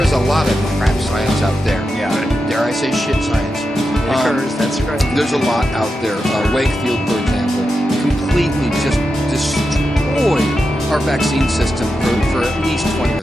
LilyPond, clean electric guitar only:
\new Staff \with { instrumentName = "Clean electric guitar" } { \time 4/4 \key g \lydian \tempo 4 = 145 d''2. r4 | a8 b8 cis'8 d'4 d'8 e'8 e'8 | d'8 d'4 a2 r8 | b4 d'8 e'4. fis'8 fis'8 |
e'8 e'4 b2 r8 | b4 cis'8 d'4. e'8 e'8 | d'8 e'8 fis'8 g'4. a'8 a'8 | a4 b8 cis'16 d'16 e'8 e'4 d'8 | }